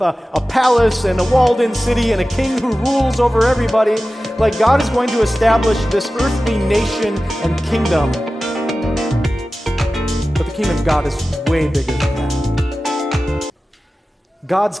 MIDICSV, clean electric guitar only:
0, 0, Header, 1, 3, 480
1, 0, Start_track
1, 0, Key_signature, -2, "minor"
1, 0, Tempo, 555556
1, 310, Time_signature, 4, 2, 24, 8
1, 11663, End_track
2, 0, Start_track
2, 0, Title_t, "Clean electric guitar"
2, 0, Program_c, 0, 27
2, 4145, Note_on_c, 0, 60, 110
2, 4150, Note_on_c, 0, 63, 88
2, 4154, Note_on_c, 0, 70, 98
2, 4269, Note_off_c, 0, 60, 0
2, 4270, Note_off_c, 0, 63, 0
2, 4270, Note_off_c, 0, 70, 0
2, 4385, Note_on_c, 0, 67, 81
2, 4389, Note_on_c, 0, 63, 65
2, 4392, Note_on_c, 0, 60, 69
2, 4508, Note_off_c, 0, 60, 0
2, 4509, Note_off_c, 0, 63, 0
2, 4509, Note_off_c, 0, 67, 0
2, 4862, Note_on_c, 0, 70, 90
2, 4866, Note_on_c, 0, 63, 66
2, 4870, Note_on_c, 0, 60, 69
2, 5047, Note_off_c, 0, 60, 0
2, 5047, Note_off_c, 0, 63, 0
2, 5048, Note_off_c, 0, 70, 0
2, 5583, Note_on_c, 0, 60, 83
2, 5587, Note_on_c, 0, 63, 69
2, 5592, Note_on_c, 0, 70, 81
2, 5814, Note_off_c, 0, 63, 0
2, 5815, Note_off_c, 0, 70, 0
2, 5823, Note_on_c, 0, 70, 96
2, 5827, Note_off_c, 0, 60, 0
2, 5827, Note_on_c, 0, 65, 72
2, 5830, Note_on_c, 0, 63, 75
2, 6212, Note_off_c, 0, 63, 0
2, 6212, Note_off_c, 0, 65, 0
2, 6212, Note_off_c, 0, 70, 0
2, 6306, Note_on_c, 0, 70, 90
2, 6310, Note_on_c, 0, 65, 62
2, 6313, Note_on_c, 0, 63, 66
2, 6429, Note_off_c, 0, 63, 0
2, 6429, Note_off_c, 0, 65, 0
2, 6430, Note_off_c, 0, 70, 0
2, 6784, Note_on_c, 0, 70, 89
2, 6789, Note_on_c, 0, 65, 68
2, 6792, Note_on_c, 0, 63, 69
2, 6968, Note_off_c, 0, 63, 0
2, 6969, Note_off_c, 0, 65, 0
2, 6969, Note_off_c, 0, 70, 0
2, 7506, Note_on_c, 0, 63, 84
2, 7509, Note_on_c, 0, 65, 71
2, 7513, Note_on_c, 0, 70, 88
2, 7749, Note_off_c, 0, 63, 0
2, 7749, Note_off_c, 0, 65, 0
2, 7749, Note_off_c, 0, 70, 0
2, 7986, Note_on_c, 0, 65, 104
2, 7989, Note_on_c, 0, 67, 81
2, 7992, Note_on_c, 0, 70, 100
2, 8169, Note_off_c, 0, 65, 0
2, 8169, Note_off_c, 0, 67, 0
2, 8170, Note_off_c, 0, 70, 0
2, 8347, Note_on_c, 0, 70, 92
2, 8350, Note_on_c, 0, 67, 65
2, 8353, Note_on_c, 0, 65, 76
2, 8649, Note_off_c, 0, 65, 0
2, 8650, Note_off_c, 0, 67, 0
2, 8650, Note_off_c, 0, 70, 0
2, 8946, Note_on_c, 0, 65, 83
2, 8951, Note_on_c, 0, 67, 72
2, 8956, Note_on_c, 0, 70, 74
2, 9070, Note_off_c, 0, 65, 0
2, 9070, Note_off_c, 0, 67, 0
2, 9070, Note_off_c, 0, 70, 0
2, 9426, Note_on_c, 0, 65, 85
2, 9430, Note_on_c, 0, 67, 77
2, 9434, Note_on_c, 0, 70, 83
2, 9669, Note_off_c, 0, 65, 0
2, 9669, Note_off_c, 0, 67, 0
2, 9669, Note_off_c, 0, 70, 0
2, 9905, Note_on_c, 0, 62, 108
2, 9909, Note_on_c, 0, 65, 97
2, 9913, Note_on_c, 0, 72, 99
2, 10088, Note_off_c, 0, 62, 0
2, 10089, Note_off_c, 0, 65, 0
2, 10090, Note_off_c, 0, 72, 0
2, 10268, Note_on_c, 0, 69, 91
2, 10272, Note_on_c, 0, 65, 70
2, 10274, Note_on_c, 0, 62, 70
2, 10569, Note_off_c, 0, 62, 0
2, 10570, Note_off_c, 0, 65, 0
2, 10570, Note_off_c, 0, 69, 0
2, 10866, Note_on_c, 0, 62, 88
2, 10870, Note_on_c, 0, 65, 73
2, 10874, Note_on_c, 0, 69, 80
2, 10990, Note_off_c, 0, 62, 0
2, 10990, Note_off_c, 0, 65, 0
2, 10990, Note_off_c, 0, 69, 0
2, 11104, Note_on_c, 0, 81, 73
2, 11220, Note_off_c, 0, 81, 0
2, 11230, Note_on_c, 0, 77, 70
2, 11341, Note_off_c, 0, 77, 0
2, 11346, Note_on_c, 0, 62, 74
2, 11350, Note_on_c, 0, 65, 73
2, 11353, Note_on_c, 0, 69, 90
2, 11357, Note_on_c, 0, 74, 64
2, 11462, Note_off_c, 0, 74, 0
2, 11470, Note_on_c, 0, 72, 68
2, 11590, Note_off_c, 0, 62, 0
2, 11590, Note_off_c, 0, 65, 0
2, 11590, Note_off_c, 0, 69, 0
2, 11663, Note_off_c, 0, 72, 0
2, 11663, End_track
3, 0, Start_track
3, 0, Title_t, "Muted clean electric guitar strokes"
3, 4624, Note_on_c, 9, 29, 31
3, 4710, Note_off_c, 9, 29, 0
3, 4745, Note_on_c, 9, 29, 32
3, 4831, Note_off_c, 9, 29, 0
3, 5225, Note_on_c, 9, 29, 97
3, 5311, Note_off_c, 9, 29, 0
3, 5342, Note_on_c, 9, 29, 30
3, 5428, Note_off_c, 9, 29, 0
3, 6545, Note_on_c, 9, 29, 30
3, 6632, Note_off_c, 9, 29, 0
3, 6666, Note_on_c, 9, 29, 34
3, 6752, Note_off_c, 9, 29, 0
3, 7148, Note_on_c, 9, 29, 105
3, 7234, Note_off_c, 9, 29, 0
3, 7266, Note_on_c, 9, 29, 32
3, 7353, Note_off_c, 9, 29, 0
3, 9186, Note_on_c, 9, 29, 32
3, 9273, Note_off_c, 9, 29, 0
3, 11109, Note_on_c, 9, 29, 35
3, 11196, Note_off_c, 9, 29, 0
3, 11663, End_track
0, 0, End_of_file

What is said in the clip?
a, a palace and a walled in city and a king who rules over everybody. Like God is going to establish this earthly nation and kingdom. But the kingdom of God is way bigger than that. God's